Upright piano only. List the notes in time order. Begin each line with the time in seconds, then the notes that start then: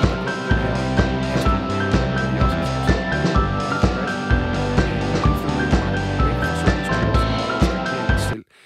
Already playing: F6
0.27 G6
0.50 G6
0.97 G6
1.45 E6
1.80 G6
2.16 G6
2.40 E6
2.87 A6
3.12 G6
3.35 E6
3.72 F6
4.07 G6
4.30 G6
4.78 G6
5.24 D6
5.60 G6
5.94 G6
6.19 E6
6.42 G6
6.67 A6
6.91 G6
7.14 E6
7.50 F6
7.86 G6
8.09 G6